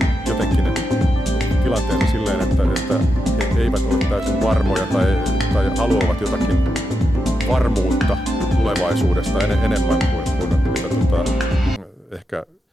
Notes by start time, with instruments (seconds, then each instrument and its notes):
Already playing: analog synth pad G3
0.01 fm bass A1, synth pluck A3, analog synth pad D4 C5, analog synth lead G5, finger snap, kick, cabasa
0.26 synth pluck A3, synth keys C4 D4 G4 C5, analog synth lead A5, open hi-hat, cabasa
0.41 fm bass A1, high bongo, cabasa
0.51 synth pluck C4, analog synth lead G5, kick, cabasa
0.66 synth keys C4 D4 G4 C5, synth pluck E4, mid tom, low bongo
0.76 finger snap, open hi-hat, low bongo, cabasa
0.90 fm bass A2, synth pluck C4, high bongo, cabasa
1.01 synth pluck E3, analog synth lead G5, kick, low bongo, cabasa
1.16 synth keys C4 D4 G4 D5
1.26 fm bass A1, synth pluck A3, open hi-hat, cabasa
1.41 finger snap, mid tom, cabasa
1.51 synth pluck G3, synth keys C4 D4 G4 C5, kick, cabasa
1.66 fm bass A1, synth pluck C4
1.76 analog synth lead A5, open hi-hat, cabasa
1.90 synth keys C4 D4 G4 C5, synth pluck C4, low bongo, cabasa
2.01 fm bass A1, synth pluck A3, analog synth pad C4, finger snap, kick, cabasa
2.26 synth pluck A3, synth keys C4 D4 G4 C5, open hi-hat, cabasa
2.40 fm bass A1, high bongo, low bongo, cabasa
2.51 synth pluck C4, kick, cabasa
2.65 synth keys C4 D4 G4 C5, synth pluck E4, mid tom, low bongo
2.75 finger snap, open hi-hat, low bongo, cabasa
2.91 fm bass A2, synth pluck C4, high bongo, cabasa
3.01 synth pluck E3, kick, cabasa
3.15 synth keys C4 D4 G4 D5, high bongo
3.26 fm bass A1, synth pluck A3, open hi-hat, low bongo, cabasa
3.41 finger snap, cabasa
3.51 synth pluck G3, synth keys C4 D4 G4 C5, kick, cabasa
3.65 fm bass A1, synth pluck C4
3.76 open hi-hat, cabasa
3.91 synth keys C4 D4 G4 B4, synth pluck C4, cabasa
4.01 fm bass A1, synth pluck A3, analog synth pad D4 A4, analog synth lead D5, finger snap, kick, cabasa
4.16 analog synth lead E5
4.26 synth pluck A3, synth keys C4 D4 G4 B4, open hi-hat, cabasa
4.41 fm bass A1, analog synth lead E5, high bongo, cabasa
4.51 synth pluck C4, analog synth lead G5, kick, cabasa
4.65 synth keys C4 D4 G4 B4, synth pluck E4, analog synth lead A5, mid tom, low bongo
4.76 finger snap, open hi-hat, low bongo, cabasa
4.90 fm bass A2, synth pluck C4, analog synth lead G5, high bongo, cabasa
5.01 synth pluck E3, kick, low bongo, cabasa
5.16 synth keys C4 D4 G4 C5
5.26 fm bass A1, synth pluck A3, open hi-hat, cabasa
5.41 finger snap, mid tom, cabasa
5.51 synth pluck G3, synth keys C4 D4 G4 B4, kick, cabasa
5.65 fm bass A1, synth pluck C4
5.76 open hi-hat, cabasa
5.90 synth pluck C4, synth keys C4 D4 G4 B4, low bongo, cabasa
6.01 fm bass A1, synth pluck A3, analog synth lead D5, finger snap, kick, cabasa
6.26 synth pluck A3, synth keys C4 D4 G4 B4, analog synth lead D5, open hi-hat, cabasa
6.40 fm bass A1, high bongo, low bongo, cabasa
6.51 synth pluck C4, kick, cabasa
6.66 synth keys C4 D4 G4 B4, synth pluck E4, mid tom, low bongo
6.75 finger snap, open hi-hat, low bongo, cabasa
6.90 fm bass A2, synth pluck C4, high bongo, cabasa
7.01 synth pluck E3, kick, cabasa
7.15 synth keys C4 D4 G4 C5, high bongo
7.25 fm bass A1, synth pluck A3, open hi-hat, low bongo, cabasa
7.41 finger snap, cabasa
7.51 synth pluck G3, synth keys C4 D4 G4 B4, kick, cabasa
7.65 fm bass A1, synth pluck C4
7.76 open hi-hat, cabasa
7.91 synth pluck C4, synth keys C4 D4 G4 B4, cabasa
8.01 fm bass A1, analog synth pad G3 D4 C5, synth pluck A3, analog synth lead G5, finger snap, kick, cabasa
8.26 synth pluck A3, synth keys C4 D4 G4 C5, analog synth lead A5, open hi-hat, cabasa
8.40 fm bass A1, high bongo, cabasa
8.51 synth pluck C4, analog synth lead G5, kick, cabasa
8.65 synth keys C4 D4 G4 C5, synth pluck E4, mid tom, low bongo
8.76 analog synth lead G5, finger snap, open hi-hat, low bongo, cabasa
8.90 fm bass A2, synth pluck C4, high bongo, cabasa
9.01 synth pluck E3, kick, low bongo, cabasa
9.16 synth keys C4 D4 G4 D5
9.26 fm bass A1, synth pluck A3, open hi-hat, cabasa
9.41 finger snap, mid tom, cabasa
9.51 synth pluck G3, synth keys C4 D4 G4 C5, kick, cabasa
9.65 fm bass A1, synth pluck C4
9.76 open hi-hat, cabasa
9.90 synth pluck C4, synth keys C4 D4 G4 C5, low bongo, cabasa
10.01 fm bass A1, synth pluck A3, finger snap, kick, cabasa
10.26 synth pluck A3, synth keys C4 D4 G4 C5, kick, open hi-hat, cabasa
10.40 fm bass A1, high bongo, low bongo, cabasa
10.51 synth pluck C4, kick, cabasa
10.65 synth keys C4 D4 G4 C5, synth pluck E4, mid tom, low bongo
10.76 finger snap, open hi-hat, low bongo, cabasa
10.90 fm bass A2, synth pluck C4, high bongo, cabasa
11.01 synth pluck E3, kick, reverse cymbal, cabasa
11.16 synth keys C4 D4 G4 D5, high bongo
11.26 fm bass A1, synth pluck A3, open hi-hat, low bongo, cabasa
11.41 finger snap, cabasa
11.51 synth pluck G3, synth keys C4 D4 G4 C5, kick, cabasa
11.65 fm bass E2, synth pluck C4, mid tom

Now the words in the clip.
jotenkin eh, tilanteensa silleen, että, että he eivät ole täysin varmoja tai, tai haluavat jotakin varmuutta tulevaisuudesta en, enemmän kuin, kuin mitä tota, ehkä